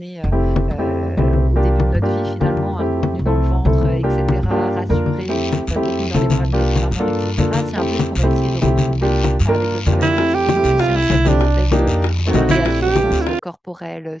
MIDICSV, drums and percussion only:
0, 0, Header, 1, 2, 480
1, 0, Start_track
1, 0, Key_signature, -1, "major"
1, 0, Tempo, 310078
1, 382, Time_signature, 4, 2, 24, 8
1, 20731, End_track
2, 0, Start_track
2, 0, Title_t, "Drums"
2, 387, Note_on_c, 9, 63, 30
2, 541, Note_off_c, 9, 63, 0
2, 626, Note_on_c, 9, 63, 30
2, 780, Note_off_c, 9, 63, 0
2, 867, Note_on_c, 9, 63, 85
2, 1022, Note_off_c, 9, 63, 0
2, 1115, Note_on_c, 9, 63, 30
2, 1270, Note_off_c, 9, 63, 0
2, 1348, Note_on_c, 9, 63, 31
2, 1503, Note_off_c, 9, 63, 0
2, 1598, Note_on_c, 9, 63, 27
2, 1752, Note_off_c, 9, 63, 0
2, 1831, Note_on_c, 9, 63, 72
2, 1985, Note_off_c, 9, 63, 0
2, 2062, Note_on_c, 9, 63, 70
2, 2217, Note_off_c, 9, 63, 0
2, 2307, Note_on_c, 9, 63, 30
2, 2462, Note_off_c, 9, 63, 0
2, 2541, Note_on_c, 9, 63, 30
2, 2696, Note_off_c, 9, 63, 0
2, 2782, Note_on_c, 9, 63, 79
2, 2937, Note_off_c, 9, 63, 0
2, 3027, Note_on_c, 9, 63, 30
2, 3182, Note_off_c, 9, 63, 0
2, 3263, Note_on_c, 9, 63, 34
2, 3418, Note_off_c, 9, 63, 0
2, 3500, Note_on_c, 9, 63, 29
2, 3654, Note_off_c, 9, 63, 0
2, 3735, Note_on_c, 9, 63, 73
2, 3890, Note_off_c, 9, 63, 0
2, 3979, Note_on_c, 9, 63, 71
2, 4134, Note_off_c, 9, 63, 0
2, 4217, Note_on_c, 9, 63, 32
2, 4371, Note_off_c, 9, 63, 0
2, 4457, Note_on_c, 9, 63, 31
2, 4611, Note_off_c, 9, 63, 0
2, 4691, Note_on_c, 9, 63, 81
2, 4846, Note_off_c, 9, 63, 0
2, 4945, Note_on_c, 9, 63, 30
2, 5100, Note_off_c, 9, 63, 0
2, 5184, Note_on_c, 9, 63, 34
2, 5339, Note_off_c, 9, 63, 0
2, 5424, Note_on_c, 9, 63, 30
2, 5579, Note_off_c, 9, 63, 0
2, 5661, Note_on_c, 9, 63, 75
2, 5816, Note_off_c, 9, 63, 0
2, 5904, Note_on_c, 9, 63, 73
2, 6059, Note_off_c, 9, 63, 0
2, 6156, Note_on_c, 9, 63, 31
2, 6311, Note_off_c, 9, 63, 0
2, 6404, Note_on_c, 9, 63, 31
2, 6559, Note_off_c, 9, 63, 0
2, 6634, Note_on_c, 9, 63, 86
2, 6788, Note_off_c, 9, 63, 0
2, 6874, Note_on_c, 9, 63, 30
2, 7029, Note_off_c, 9, 63, 0
2, 7119, Note_on_c, 9, 63, 32
2, 7273, Note_off_c, 9, 63, 0
2, 7359, Note_on_c, 9, 63, 29
2, 7514, Note_off_c, 9, 63, 0
2, 7603, Note_on_c, 9, 63, 72
2, 7758, Note_off_c, 9, 63, 0
2, 7836, Note_on_c, 9, 63, 74
2, 7990, Note_off_c, 9, 63, 0
2, 8069, Note_on_c, 9, 63, 31
2, 8069, Note_on_c, 9, 74, 64
2, 8223, Note_off_c, 9, 74, 0
2, 8224, Note_off_c, 9, 63, 0
2, 8322, Note_on_c, 9, 63, 32
2, 8476, Note_off_c, 9, 63, 0
2, 8542, Note_on_c, 9, 73, 60
2, 8553, Note_on_c, 9, 63, 82
2, 8696, Note_off_c, 9, 73, 0
2, 8708, Note_off_c, 9, 63, 0
2, 8782, Note_on_c, 9, 73, 65
2, 8800, Note_on_c, 9, 63, 32
2, 8937, Note_off_c, 9, 73, 0
2, 8955, Note_off_c, 9, 63, 0
2, 9028, Note_on_c, 9, 63, 34
2, 9030, Note_on_c, 9, 74, 62
2, 9183, Note_off_c, 9, 63, 0
2, 9185, Note_off_c, 9, 74, 0
2, 9273, Note_on_c, 9, 63, 28
2, 9427, Note_off_c, 9, 63, 0
2, 9513, Note_on_c, 9, 63, 74
2, 9516, Note_on_c, 9, 73, 60
2, 9668, Note_off_c, 9, 63, 0
2, 9670, Note_off_c, 9, 73, 0
2, 9753, Note_on_c, 9, 73, 62
2, 9754, Note_on_c, 9, 63, 70
2, 9907, Note_off_c, 9, 73, 0
2, 9908, Note_off_c, 9, 63, 0
2, 9980, Note_on_c, 9, 74, 66
2, 9991, Note_on_c, 9, 63, 31
2, 10135, Note_off_c, 9, 74, 0
2, 10146, Note_off_c, 9, 63, 0
2, 10233, Note_on_c, 9, 63, 30
2, 10388, Note_off_c, 9, 63, 0
2, 10462, Note_on_c, 9, 63, 80
2, 10468, Note_on_c, 9, 73, 62
2, 10617, Note_off_c, 9, 63, 0
2, 10622, Note_off_c, 9, 73, 0
2, 10701, Note_on_c, 9, 63, 32
2, 10714, Note_on_c, 9, 73, 67
2, 10855, Note_off_c, 9, 63, 0
2, 10869, Note_off_c, 9, 73, 0
2, 10956, Note_on_c, 9, 63, 34
2, 10959, Note_on_c, 9, 74, 66
2, 11111, Note_off_c, 9, 63, 0
2, 11114, Note_off_c, 9, 74, 0
2, 11186, Note_on_c, 9, 63, 30
2, 11341, Note_off_c, 9, 63, 0
2, 11415, Note_on_c, 9, 73, 63
2, 11428, Note_on_c, 9, 63, 78
2, 11569, Note_off_c, 9, 73, 0
2, 11582, Note_off_c, 9, 63, 0
2, 11656, Note_on_c, 9, 73, 65
2, 11671, Note_on_c, 9, 63, 76
2, 11811, Note_off_c, 9, 73, 0
2, 11826, Note_off_c, 9, 63, 0
2, 11897, Note_on_c, 9, 74, 61
2, 11901, Note_on_c, 9, 63, 31
2, 12051, Note_off_c, 9, 74, 0
2, 12056, Note_off_c, 9, 63, 0
2, 12135, Note_on_c, 9, 63, 32
2, 12290, Note_off_c, 9, 63, 0
2, 12375, Note_on_c, 9, 63, 84
2, 12375, Note_on_c, 9, 73, 63
2, 12529, Note_off_c, 9, 63, 0
2, 12529, Note_off_c, 9, 73, 0
2, 12619, Note_on_c, 9, 63, 31
2, 12623, Note_on_c, 9, 73, 67
2, 12773, Note_off_c, 9, 63, 0
2, 12778, Note_off_c, 9, 73, 0
2, 12861, Note_on_c, 9, 63, 34
2, 12863, Note_on_c, 9, 74, 67
2, 13016, Note_off_c, 9, 63, 0
2, 13018, Note_off_c, 9, 74, 0
2, 13109, Note_on_c, 9, 63, 29
2, 13264, Note_off_c, 9, 63, 0
2, 13346, Note_on_c, 9, 73, 63
2, 13347, Note_on_c, 9, 63, 73
2, 13501, Note_off_c, 9, 73, 0
2, 13502, Note_off_c, 9, 63, 0
2, 13579, Note_on_c, 9, 63, 79
2, 13587, Note_on_c, 9, 73, 61
2, 13734, Note_off_c, 9, 63, 0
2, 13742, Note_off_c, 9, 73, 0
2, 13817, Note_on_c, 9, 63, 33
2, 13821, Note_on_c, 9, 74, 65
2, 13972, Note_off_c, 9, 63, 0
2, 13976, Note_off_c, 9, 74, 0
2, 14058, Note_on_c, 9, 63, 31
2, 14213, Note_off_c, 9, 63, 0
2, 14306, Note_on_c, 9, 63, 84
2, 14308, Note_on_c, 9, 73, 63
2, 14461, Note_off_c, 9, 63, 0
2, 14462, Note_off_c, 9, 73, 0
2, 14544, Note_on_c, 9, 73, 63
2, 14551, Note_on_c, 9, 63, 31
2, 14699, Note_off_c, 9, 73, 0
2, 14706, Note_off_c, 9, 63, 0
2, 14778, Note_on_c, 9, 74, 66
2, 14789, Note_on_c, 9, 63, 34
2, 14933, Note_off_c, 9, 74, 0
2, 14943, Note_off_c, 9, 63, 0
2, 15031, Note_on_c, 9, 63, 29
2, 15186, Note_off_c, 9, 63, 0
2, 15257, Note_on_c, 9, 73, 63
2, 15275, Note_on_c, 9, 63, 77
2, 15412, Note_off_c, 9, 73, 0
2, 15430, Note_off_c, 9, 63, 0
2, 15496, Note_on_c, 9, 73, 66
2, 15513, Note_on_c, 9, 63, 72
2, 15650, Note_off_c, 9, 73, 0
2, 15668, Note_off_c, 9, 63, 0
2, 15737, Note_on_c, 9, 74, 62
2, 15750, Note_on_c, 9, 63, 33
2, 15761, Note_on_c, 9, 60, 64
2, 15892, Note_off_c, 9, 74, 0
2, 15904, Note_off_c, 9, 63, 0
2, 15916, Note_off_c, 9, 60, 0
2, 15999, Note_on_c, 9, 63, 31
2, 16154, Note_off_c, 9, 63, 0
2, 16231, Note_on_c, 9, 63, 83
2, 16231, Note_on_c, 9, 73, 60
2, 16237, Note_on_c, 9, 60, 57
2, 16386, Note_off_c, 9, 63, 0
2, 16386, Note_off_c, 9, 73, 0
2, 16392, Note_off_c, 9, 60, 0
2, 16470, Note_on_c, 9, 73, 66
2, 16477, Note_on_c, 9, 60, 33
2, 16477, Note_on_c, 9, 63, 32
2, 16625, Note_off_c, 9, 73, 0
2, 16632, Note_off_c, 9, 60, 0
2, 16632, Note_off_c, 9, 63, 0
2, 16707, Note_on_c, 9, 74, 66
2, 16711, Note_on_c, 9, 60, 63
2, 16711, Note_on_c, 9, 63, 31
2, 16862, Note_off_c, 9, 74, 0
2, 16865, Note_off_c, 9, 60, 0
2, 16866, Note_off_c, 9, 63, 0
2, 16948, Note_on_c, 9, 60, 31
2, 16950, Note_on_c, 9, 63, 30
2, 17103, Note_off_c, 9, 60, 0
2, 17105, Note_off_c, 9, 63, 0
2, 17181, Note_on_c, 9, 60, 32
2, 17181, Note_on_c, 9, 61, 82
2, 17186, Note_on_c, 9, 63, 77
2, 17192, Note_on_c, 9, 73, 62
2, 17336, Note_off_c, 9, 60, 0
2, 17336, Note_off_c, 9, 61, 0
2, 17341, Note_off_c, 9, 63, 0
2, 17347, Note_off_c, 9, 73, 0
2, 17423, Note_on_c, 9, 73, 66
2, 17425, Note_on_c, 9, 60, 30
2, 17426, Note_on_c, 9, 63, 74
2, 17578, Note_off_c, 9, 73, 0
2, 17580, Note_off_c, 9, 60, 0
2, 17581, Note_off_c, 9, 63, 0
2, 17658, Note_on_c, 9, 60, 63
2, 17666, Note_on_c, 9, 63, 33
2, 17669, Note_on_c, 9, 74, 62
2, 17813, Note_off_c, 9, 60, 0
2, 17821, Note_off_c, 9, 63, 0
2, 17823, Note_off_c, 9, 74, 0
2, 17898, Note_on_c, 9, 63, 32
2, 18052, Note_off_c, 9, 63, 0
2, 18138, Note_on_c, 9, 63, 83
2, 18145, Note_on_c, 9, 73, 62
2, 18149, Note_on_c, 9, 60, 54
2, 18292, Note_off_c, 9, 63, 0
2, 18299, Note_off_c, 9, 73, 0
2, 18304, Note_off_c, 9, 60, 0
2, 18378, Note_on_c, 9, 63, 34
2, 18382, Note_on_c, 9, 73, 64
2, 18393, Note_on_c, 9, 60, 34
2, 18533, Note_off_c, 9, 63, 0
2, 18537, Note_off_c, 9, 73, 0
2, 18548, Note_off_c, 9, 60, 0
2, 18613, Note_on_c, 9, 74, 66
2, 18620, Note_on_c, 9, 63, 32
2, 18641, Note_on_c, 9, 60, 67
2, 18768, Note_off_c, 9, 74, 0
2, 18775, Note_off_c, 9, 63, 0
2, 18796, Note_off_c, 9, 60, 0
2, 18862, Note_on_c, 9, 63, 30
2, 18866, Note_on_c, 9, 60, 32
2, 19017, Note_off_c, 9, 63, 0
2, 19021, Note_off_c, 9, 60, 0
2, 19090, Note_on_c, 9, 63, 75
2, 19090, Note_on_c, 9, 73, 66
2, 19116, Note_on_c, 9, 60, 34
2, 19116, Note_on_c, 9, 61, 76
2, 19245, Note_off_c, 9, 63, 0
2, 19245, Note_off_c, 9, 73, 0
2, 19271, Note_off_c, 9, 60, 0
2, 19271, Note_off_c, 9, 61, 0
2, 19333, Note_on_c, 9, 73, 65
2, 19337, Note_on_c, 9, 63, 77
2, 19356, Note_on_c, 9, 60, 29
2, 19488, Note_off_c, 9, 73, 0
2, 19492, Note_off_c, 9, 63, 0
2, 19510, Note_off_c, 9, 60, 0
2, 19581, Note_on_c, 9, 74, 65
2, 19592, Note_on_c, 9, 60, 65
2, 19736, Note_off_c, 9, 74, 0
2, 19747, Note_off_c, 9, 60, 0
2, 19822, Note_on_c, 9, 63, 30
2, 19976, Note_off_c, 9, 63, 0
2, 20056, Note_on_c, 9, 60, 53
2, 20056, Note_on_c, 9, 63, 82
2, 20056, Note_on_c, 9, 73, 63
2, 20211, Note_off_c, 9, 60, 0
2, 20211, Note_off_c, 9, 63, 0
2, 20211, Note_off_c, 9, 73, 0
2, 20295, Note_on_c, 9, 60, 34
2, 20306, Note_on_c, 9, 73, 65
2, 20310, Note_on_c, 9, 63, 32
2, 20449, Note_off_c, 9, 60, 0
2, 20461, Note_off_c, 9, 73, 0
2, 20465, Note_off_c, 9, 63, 0
2, 20531, Note_on_c, 9, 74, 66
2, 20537, Note_on_c, 9, 60, 63
2, 20550, Note_on_c, 9, 63, 34
2, 20686, Note_off_c, 9, 74, 0
2, 20692, Note_off_c, 9, 60, 0
2, 20704, Note_off_c, 9, 63, 0
2, 20731, End_track
0, 0, End_of_file